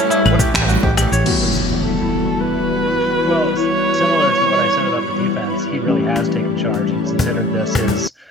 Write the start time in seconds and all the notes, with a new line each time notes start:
Already playing: G3 A3 C#4 E4 F#4 A4 B4 C#5 C#6
0.10 E4, cabasa
0.25 A1 B4, cajon slap, claves
0.39 G4, kick, cajon bass, cabasa
0.54 A1 G4, finger snap, kick, cabasa
0.68 F#4, cabasa
0.83 A1 G4, kick, cajon slap
0.97 G4, cajon slap, cabasa, claves
1.12 A1 C#5, cabasa
1.24 E3 G3 B3 E4 F#4 B4, crash, impact
1.83 A4
2.41 B4
3.57 C#5
5.85 E3 A3 C#4 E4 G4 A4 C#5
6.16 cajon slap
6.74 cajon slap
7.19 cajon bass
7.75 cajon bass, cajon slap
7.88 cajon bass
8.04 cajon slap